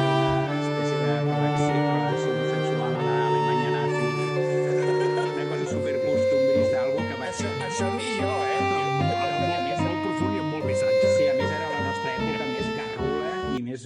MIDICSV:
0, 0, Header, 1, 5, 480
1, 0, Start_track
1, 0, Key_signature, -2, "minor"
1, 0, Tempo, 806452
1, 296, Time_signature, 3, 2, 24, 8
1, 1259, Tempo, 896861
1, 3179, Tempo, 853485
1, 3659, Tempo, 833333
1, 4139, Tempo, 795756
1, 5579, Tempo, 855920
1, 6059, Tempo, 782269
1, 7019, Tempo, 829876
1, 7816, End_track
2, 0, Start_track
2, 0, Title_t, "Violin"
2, 0, Program_c, 0, 40
2, 0, Note_on_c, 0, 79, 106
2, 293, Note_off_c, 0, 79, 0
2, 755, Note_on_c, 0, 78, 104
2, 1238, Note_on_c, 0, 79, 92
2, 1247, Note_off_c, 0, 78, 0
2, 1718, Note_off_c, 0, 79, 0
2, 1721, Note_on_c, 0, 82, 108
2, 2215, Note_on_c, 0, 81, 78
2, 2223, Note_off_c, 0, 82, 0
2, 2696, Note_off_c, 0, 81, 0
2, 3182, Note_on_c, 0, 74, 52
2, 3227, Note_off_c, 0, 74, 0
2, 3413, Note_on_c, 0, 74, 48
2, 3458, Note_off_c, 0, 74, 0
2, 3655, Note_on_c, 0, 74, 49
2, 3701, Note_off_c, 0, 74, 0
2, 3887, Note_on_c, 0, 74, 45
2, 3933, Note_off_c, 0, 74, 0
2, 4131, Note_on_c, 0, 74, 43
2, 4179, Note_off_c, 0, 74, 0
2, 4364, Note_on_c, 0, 74, 42
2, 4413, Note_off_c, 0, 74, 0
2, 4618, Note_on_c, 0, 75, 56
2, 4666, Note_off_c, 0, 75, 0
2, 4860, Note_on_c, 0, 75, 51
2, 4908, Note_off_c, 0, 75, 0
2, 5113, Note_on_c, 0, 75, 54
2, 5161, Note_off_c, 0, 75, 0
2, 5349, Note_on_c, 0, 75, 54
2, 5397, Note_off_c, 0, 75, 0
2, 5579, Note_on_c, 0, 75, 56
2, 5624, Note_off_c, 0, 75, 0
2, 5809, Note_on_c, 0, 75, 51
2, 5854, Note_off_c, 0, 75, 0
2, 6044, Note_on_c, 0, 74, 57
2, 6092, Note_off_c, 0, 74, 0
2, 6293, Note_on_c, 0, 74, 53
2, 6342, Note_off_c, 0, 74, 0
2, 6518, Note_on_c, 0, 74, 54
2, 6567, Note_off_c, 0, 74, 0
2, 6759, Note_on_c, 0, 74, 52
2, 6808, Note_off_c, 0, 74, 0
2, 7007, Note_on_c, 0, 75, 46
2, 7054, Note_off_c, 0, 75, 0
2, 7239, Note_on_c, 0, 75, 44
2, 7286, Note_off_c, 0, 75, 0
2, 7496, Note_on_c, 0, 74, 49
2, 7542, Note_off_c, 0, 74, 0
2, 7727, Note_on_c, 0, 74, 42
2, 7774, Note_off_c, 0, 74, 0
2, 7816, End_track
3, 0, Start_track
3, 0, Title_t, "Violin"
3, 0, Program_c, 1, 40
3, 0, Note_on_c, 1, 67, 88
3, 286, Note_off_c, 1, 67, 0
3, 297, Note_on_c, 1, 69, 77
3, 744, Note_off_c, 1, 69, 0
3, 771, Note_on_c, 1, 69, 75
3, 1009, Note_on_c, 1, 70, 70
3, 1018, Note_off_c, 1, 69, 0
3, 1262, Note_on_c, 1, 72, 71
3, 1270, Note_off_c, 1, 70, 0
3, 1731, Note_on_c, 1, 69, 64
3, 1739, Note_off_c, 1, 72, 0
3, 2218, Note_off_c, 1, 69, 0
3, 2221, Note_on_c, 1, 74, 72
3, 2462, Note_on_c, 1, 72, 72
3, 2470, Note_off_c, 1, 74, 0
3, 2707, Note_on_c, 1, 70, 64
3, 2715, Note_off_c, 1, 72, 0
3, 2941, Note_on_c, 1, 69, 60
3, 2949, Note_off_c, 1, 70, 0
3, 3173, Note_off_c, 1, 69, 0
3, 3177, Note_on_c, 1, 72, 86
3, 3906, Note_on_c, 1, 70, 65
3, 3915, Note_off_c, 1, 72, 0
3, 4147, Note_on_c, 1, 69, 75
3, 4156, Note_off_c, 1, 70, 0
3, 4268, Note_on_c, 1, 70, 66
3, 4278, Note_off_c, 1, 69, 0
3, 4384, Note_on_c, 1, 67, 72
3, 4393, Note_off_c, 1, 70, 0
3, 4503, Note_off_c, 1, 67, 0
3, 4512, Note_on_c, 1, 69, 72
3, 4623, Note_on_c, 1, 67, 84
3, 4632, Note_off_c, 1, 69, 0
3, 5112, Note_on_c, 1, 65, 86
3, 5121, Note_off_c, 1, 67, 0
3, 5584, Note_on_c, 1, 63, 77
3, 5593, Note_off_c, 1, 65, 0
3, 6056, Note_off_c, 1, 63, 0
3, 6059, Note_on_c, 1, 72, 97
3, 6531, Note_on_c, 1, 70, 79
3, 6541, Note_off_c, 1, 72, 0
3, 7021, Note_on_c, 1, 69, 76
3, 7030, Note_off_c, 1, 70, 0
3, 7484, Note_off_c, 1, 69, 0
3, 7487, Note_on_c, 1, 66, 73
3, 7816, Note_off_c, 1, 66, 0
3, 7816, End_track
4, 0, Start_track
4, 0, Title_t, "Viola"
4, 0, Program_c, 2, 41
4, 0, Note_on_c, 2, 64, 78
4, 286, Note_off_c, 2, 64, 0
4, 295, Note_on_c, 2, 62, 72
4, 743, Note_off_c, 2, 62, 0
4, 771, Note_on_c, 2, 62, 82
4, 1251, Note_off_c, 2, 62, 0
4, 1262, Note_on_c, 2, 67, 66
4, 1722, Note_off_c, 2, 67, 0
4, 1732, Note_on_c, 2, 66, 56
4, 2212, Note_off_c, 2, 66, 0
4, 2225, Note_on_c, 2, 66, 70
4, 3046, Note_off_c, 2, 66, 0
4, 3179, Note_on_c, 2, 58, 46
4, 3224, Note_off_c, 2, 58, 0
4, 3425, Note_on_c, 2, 58, 44
4, 3470, Note_off_c, 2, 58, 0
4, 3655, Note_on_c, 2, 58, 50
4, 3701, Note_off_c, 2, 58, 0
4, 3896, Note_on_c, 2, 58, 45
4, 3942, Note_off_c, 2, 58, 0
4, 4135, Note_on_c, 2, 58, 48
4, 4183, Note_off_c, 2, 58, 0
4, 4380, Note_on_c, 2, 58, 49
4, 4428, Note_off_c, 2, 58, 0
4, 4624, Note_on_c, 2, 60, 53
4, 4672, Note_off_c, 2, 60, 0
4, 4865, Note_on_c, 2, 60, 47
4, 4914, Note_off_c, 2, 60, 0
4, 5105, Note_on_c, 2, 60, 58
4, 5153, Note_off_c, 2, 60, 0
4, 5346, Note_on_c, 2, 60, 46
4, 5394, Note_off_c, 2, 60, 0
4, 5583, Note_on_c, 2, 60, 50
4, 5628, Note_off_c, 2, 60, 0
4, 5822, Note_on_c, 2, 60, 58
4, 5867, Note_off_c, 2, 60, 0
4, 6064, Note_on_c, 2, 55, 58
4, 6113, Note_off_c, 2, 55, 0
4, 6299, Note_on_c, 2, 55, 49
4, 6348, Note_off_c, 2, 55, 0
4, 6537, Note_on_c, 2, 55, 62
4, 6586, Note_off_c, 2, 55, 0
4, 6773, Note_on_c, 2, 55, 45
4, 6822, Note_off_c, 2, 55, 0
4, 7024, Note_on_c, 2, 57, 52
4, 7071, Note_off_c, 2, 57, 0
4, 7268, Note_on_c, 2, 57, 43
4, 7314, Note_off_c, 2, 57, 0
4, 7505, Note_on_c, 2, 57, 43
4, 7551, Note_off_c, 2, 57, 0
4, 7749, Note_on_c, 2, 57, 42
4, 7796, Note_off_c, 2, 57, 0
4, 7816, End_track
5, 0, Start_track
5, 0, Title_t, "Cello"
5, 0, Program_c, 3, 42
5, 0, Note_on_c, 3, 49, 86
5, 287, Note_off_c, 3, 49, 0
5, 290, Note_on_c, 3, 50, 82
5, 1256, Note_on_c, 3, 51, 74
5, 1265, Note_off_c, 3, 50, 0
5, 1724, Note_off_c, 3, 51, 0
5, 1727, Note_on_c, 3, 50, 68
5, 3038, Note_off_c, 3, 50, 0
5, 3180, Note_on_c, 3, 43, 54
5, 3225, Note_off_c, 3, 43, 0
5, 3421, Note_on_c, 3, 43, 48
5, 3466, Note_off_c, 3, 43, 0
5, 3659, Note_on_c, 3, 43, 53
5, 3705, Note_off_c, 3, 43, 0
5, 3906, Note_on_c, 3, 43, 52
5, 3952, Note_off_c, 3, 43, 0
5, 4135, Note_on_c, 3, 43, 53
5, 4183, Note_off_c, 3, 43, 0
5, 4379, Note_on_c, 3, 43, 56
5, 4428, Note_off_c, 3, 43, 0
5, 4622, Note_on_c, 3, 43, 55
5, 4670, Note_off_c, 3, 43, 0
5, 4864, Note_on_c, 3, 43, 53
5, 4913, Note_off_c, 3, 43, 0
5, 5109, Note_on_c, 3, 43, 61
5, 5157, Note_off_c, 3, 43, 0
5, 5342, Note_on_c, 3, 43, 50
5, 5391, Note_off_c, 3, 43, 0
5, 5580, Note_on_c, 3, 43, 62
5, 5625, Note_off_c, 3, 43, 0
5, 5813, Note_on_c, 3, 43, 63
5, 5858, Note_off_c, 3, 43, 0
5, 6057, Note_on_c, 3, 43, 64
5, 6106, Note_off_c, 3, 43, 0
5, 6298, Note_on_c, 3, 43, 52
5, 6347, Note_off_c, 3, 43, 0
5, 6527, Note_on_c, 3, 43, 63
5, 6576, Note_off_c, 3, 43, 0
5, 6767, Note_on_c, 3, 43, 58
5, 6816, Note_off_c, 3, 43, 0
5, 7010, Note_on_c, 3, 36, 55
5, 7057, Note_off_c, 3, 36, 0
5, 7248, Note_on_c, 3, 36, 50
5, 7294, Note_off_c, 3, 36, 0
5, 7484, Note_on_c, 3, 38, 51
5, 7530, Note_off_c, 3, 38, 0
5, 7735, Note_on_c, 3, 38, 39
5, 7781, Note_off_c, 3, 38, 0
5, 7816, End_track
0, 0, End_of_file